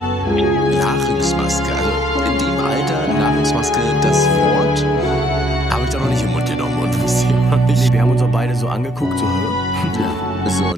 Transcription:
0.00 0.23 F#1 soft
0.00 0.23 F#2 soft
0.00 0.30 A3 soft
0.00 0.26 B3 soft
0.00 0.23 C#4 soft
0.00 0.26 F#4 soft
0.00 0.27 A4 medium
0.00 0.23 C#5 soft
0.00 0.27 A5 medium
0.26 3.04 C#2 soft
0.26 3.04 C#2 medium
0.26 3.04 C#3 soft
0.26 2.14 C#4 soft
0.26 1.21 G#4 soft
0.26 1.21 G#4 medium
0.26 1.20 G#5 medium
1.21 2.71 F3 soft
1.21 2.61 F4 medium
1.21 1.68 G#4 medium
1.21 2.61 F5 medium
1.68 2.14 A4 medium
2.15 2.60 C#4 medium
2.15 3.04 C#4 soft
2.15 3.08 G#4 soft
2.15 3.05 C#5 soft
2.61 3.08 F#3 medium
2.61 3.09 F4 medium
2.61 3.08 F#5 medium
3.07 4.97 D2 soft
3.07 4.97 D2 medium
3.07 4.98 D3 medium
3.07 3.56 E4 soft
3.07 3.54 F#4 soft
3.07 5.02 G#4 medium
3.07 5.01 G#5 medium
3.55 4.03 F#4 soft
4.03 5.61 F#3 soft
4.03 5.97 E4 medium
4.03 5.01 B4 soft
5.01 6.01 C#2 soft
5.01 6.01 C#3 soft
5.01 5.98 F#4 soft
5.01 6.02 F#4 medium
5.01 5.52 A4 medium
5.01 5.98 E5 soft
5.01 6.00 F#5 medium
5.51 6.01 F#4 medium
6.01 8.80 B1 soft
6.01 8.97 B1 soft
6.01 8.80 B2 soft
6.01 8.76 D4 soft
6.01 8.02 D4 soft
6.01 8.77 F#4 soft
6.01 8.02 D5 medium
7.02 8.62 F#3 soft
8.04 8.98 F#4 soft
8.04 8.98 D5 soft
8.99 10.72 F#1 medium
8.99 10.72 F#2 soft
8.99 10.72 C#4 soft
8.99 10.72 F#4 soft
8.99 9.94 B4 medium
8.99 9.94 B5 medium
9.98 10.72 A3 soft
9.98 10.46 A4 soft
9.98 10.47 A5 medium
10.47 10.72 C#5 medium
10.47 10.72 C#6 medium

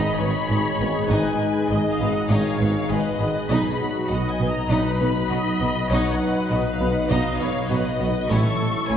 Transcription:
0.00 3.45 G#3 medium
0.00 0.18 D#4 medium
0.00 3.45 D#4 medium
0.00 3.46 D#4 medium
0.00 3.45 G#4 medium
0.00 0.18 D#5 medium
0.00 0.19 D#5 medium
0.00 3.45 D#5 medium
0.00 1.10 B5 medium
0.00 impact medium
0.19 0.28 G#1 soft
0.19 0.32 G#1 soft
0.19 0.28 G#2 soft
0.19 0.29 B3 soft
0.19 0.29 B4 soft
0.19 1.09 C#5 medium
0.49 0.57 G#1 soft
0.49 0.62 G#1 soft
0.49 0.58 G#2 soft
0.49 0.59 G#3 medium
0.49 0.58 G#4 medium
0.79 0.87 G#1 soft
0.79 0.92 G#1 soft
0.79 0.88 G#2 soft
0.79 0.89 B3 soft
0.79 0.89 B4 soft
1.09 1.17 G#1 medium
1.09 1.22 G#1 medium
1.09 1.18 G#2 medium
1.09 1.38 D#4 medium
1.09 1.38 B4 medium
1.09 1.38 D#5 medium
1.09 1.68 G#5 medium
1.39 1.69 B4 medium
1.69 1.77 G#1 soft
1.69 1.82 G#1 soft
1.69 1.78 G#2 soft
1.69 1.79 G#3 soft
1.69 1.79 G#4 soft
1.69 2.29 D#5 medium
1.69 1.90 D#5 medium
1.91 2.10 F5 medium
1.99 2.07 G#1 soft
1.99 2.12 G#1 soft
1.99 2.08 G#2 soft
1.99 2.09 B3 soft
1.99 2.09 B4 soft
2.11 2.30 F#5 medium
2.29 2.38 G#1 medium
2.29 2.42 G#1 medium
2.29 2.38 G#2 medium
2.29 2.58 D#4 medium
2.29 2.88 C#5 medium
2.29 2.58 D#5 medium
2.29 2.89 F5 medium
2.60 2.68 G#1 soft
2.60 2.72 G#1 soft
2.60 2.68 G#2 soft
2.60 2.68 B3 soft
2.60 2.68 B4 soft
2.90 2.98 G#1 soft
2.90 3.02 G#1 soft
2.90 2.98 G#2 soft
2.90 2.98 G#3 medium
2.90 2.98 G#4 medium
2.90 3.19 B4 medium
2.90 3.49 D#5 medium
3.19 3.27 G#1 soft
3.19 3.32 G#1 soft
3.19 3.28 G#2 soft
3.19 3.27 B3 soft
3.19 3.27 B4 medium
3.19 3.50 B4 medium
3.49 3.58 B1 medium
3.49 3.62 B1 medium
3.49 3.58 B2 medium
3.49 8.11 F#3 medium
3.49 8.30 F#3 medium
3.49 8.11 D#4 medium
3.49 8.26 D#4 medium
3.49 3.78 D#4 medium
3.49 3.80 G#4 medium
3.49 8.29 B4 medium
3.49 8.25 D#5 medium
3.49 3.78 D#5 medium
3.49 4.08 B5 medium
3.81 4.10 F#4 medium
4.09 4.22 B1 soft
4.09 4.18 B1 medium
4.09 4.18 B2 soft
4.09 4.19 B3 soft
4.09 4.19 F#4 soft
4.09 4.70 D#5 medium
4.09 4.29 F#5 medium
4.31 4.50 G#5 medium
4.39 4.47 B1 soft
4.39 4.52 B1 soft
4.39 4.48 B2 soft
4.39 4.48 B3 soft
4.39 4.48 B4 soft
4.50 4.70 A#5 medium
4.70 4.78 B1 medium
4.70 4.82 B1 medium
4.70 4.78 B2 medium
4.70 4.98 D#4 medium
4.70 5.29 B4 medium
4.70 4.98 D#5 medium
4.70 5.90 B5 medium
4.99 5.07 B1 soft
4.99 5.12 B1 soft
4.99 5.09 B2 soft
4.99 5.08 B3 medium
4.99 5.08 B4 soft
5.29 5.37 B1 soft
5.29 5.42 B1 soft
5.29 5.38 B2 soft
5.29 5.39 B3 medium
5.29 5.38 F#4 medium
5.29 5.90 D#5 medium
5.59 5.67 B1 soft
5.59 5.72 B1 medium
5.59 5.69 B2 soft
5.59 5.68 B3 soft
5.59 5.69 B4 soft
5.90 5.98 B1 medium
5.90 6.02 B1 medium
5.90 5.98 B2 medium
5.90 6.19 D#4 medium
5.90 6.20 C#5 medium
5.90 6.19 D#5 medium
5.90 6.49 F#5 medium
6.21 7.08 B4 medium
6.50 6.58 B1 medium
6.50 6.62 B1 soft
6.50 6.58 B2 soft
6.50 6.59 B3 soft
6.50 6.58 F#4 soft
6.50 6.70 D#5 medium
6.71 6.90 F5 medium
6.80 6.88 B1 soft
6.80 6.92 B1 soft
6.80 6.88 B2 medium
6.80 6.89 B3 soft
6.80 6.89 B4 soft
6.91 7.10 F#5 medium
7.09 7.17 B1 medium
7.09 7.22 B1 medium
7.09 7.18 B2 medium
7.09 7.38 D#4 medium
7.09 7.38 D#5 medium
7.09 7.40 D#5 medium
7.09 7.70 F5 medium
7.40 7.48 B1 soft
7.40 7.53 B1 medium
7.40 7.48 B2 medium
7.40 7.48 B3 medium
7.40 7.48 B4 medium
7.40 7.71 C#5 medium
7.69 7.78 B1 medium
7.69 7.82 B1 medium
7.69 7.78 B2 soft
7.69 7.77 B3 medium
7.69 7.77 F#4 medium
7.69 8.00 B4 medium
7.69 8.29 D#5 medium
8.00 8.08 B1 soft
8.00 8.13 B1 medium
8.00 8.08 B2 medium
8.00 8.08 B3 medium
8.00 8.08 B4 medium
8.00 8.30 B4 medium
8.28 8.38 A1 medium
8.28 8.42 A1 medium
8.28 8.38 A2 medium
8.28 8.96 E3 medium
8.28 8.96 A3 medium
8.28 8.96 E4 medium
8.28 8.57 E4 medium
8.28 8.96 E4 medium
8.28 8.96 A4 medium
8.28 8.90 A4 medium
8.28 8.96 C#5 medium
8.28 8.57 C#5 medium
8.28 8.90 C#6 medium
8.89 8.96 A1 medium
8.89 8.96 A2 medium
8.89 8.96 A3 soft
8.89 8.96 E4 soft
8.89 8.96 C#5 medium
8.89 8.96 G#5 medium

